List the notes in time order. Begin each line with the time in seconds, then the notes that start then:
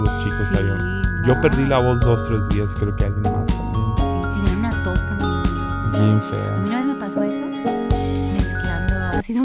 0.05 F#1 A#3 G#4 F#5 F#6, kick, crash
0.30 F#1 G#6, closed hi-hat
0.54 F#1 F#6, kick, snare, clap, closed hi-hat
0.79 F#1 F#6, closed hi-hat, floor tom
1.04 F#1 G#6, kick, closed hi-hat
1.27 F#1 A#3 G#4 F#5 F#6, clap, closed hi-hat
1.52 G#1 F6, kick, snare, clap, closed hi-hat
1.77 F1 D#6, closed hi-hat
2.00 F#1 A#3 G#4 C#5 C#6, kick, closed hi-hat
2.27 F#1, closed hi-hat
2.51 kick, snare, clap, closed hi-hat
2.76 F#1, closed hi-hat, floor tom
3.00 F#1, kick, closed hi-hat
3.24 F#1 A#3 G#4 F#5, clap, closed hi-hat
3.48 G#1 A#5, kick, snare, clap, closed hi-hat
3.74 F#1 C#6, closed hi-hat, floor tom
3.97 F1 F3 G#3 C#4 G#4 F5, kick, closed hi-hat
4.22 F1 F6, closed hi-hat
4.34 G#3 C#4 G#4
4.47 F1, kick, snare, clap, closed hi-hat
4.71 F1 F3 G#3 C#4 G#4 F#6, closed hi-hat, floor tom
4.85 F6
4.95 F1 F6, kick, closed hi-hat
5.19 F1 C#4 G#4 G#5, clap, closed hi-hat
5.24 D#6
5.31 G#3 C#4 G#4
5.44 F#1, kick, snare, clap, closed hi-hat
5.48 D#6
5.55 G#3 C#4 G#4, snare
5.69 F#1 F6, closed hi-hat
5.93 F3 G#3 C#4 G#4 D#5
6.30 G#3 C#4 G#4
6.67 F3 G#3 C#4 G#4
7.16 C#4 G#4 D#5
7.28 G#3 C#4 G#4
7.52 G#3 C#4 G#4
7.65 F#3 A#3 C#4 G#4 F#5
7.90 F#1 F#3 A#3 C#4 G#4 A#4 F#5, kick, crash
8.15 ride
8.27 F#3 A#3 C#4 G#4
8.39 F#1 G#6, kick, snare, clap, ride
8.55 F#6
8.63 F#1 F#3 A#3 C#4 G#4, floor tom, ride
8.88 F#1 G#6, kick, ride
9.00 A#3 C#4 G#4
9.12 F#1 C#4 G#4 A#4 G#5, clap, ride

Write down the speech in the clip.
los chicos Sí, Yo perdí la voz dos, tres días, creo que alguien más también. Sí, tenían una tos también bien pesada. Bien fea. A mí una vez me pasó eso, mezclando ácido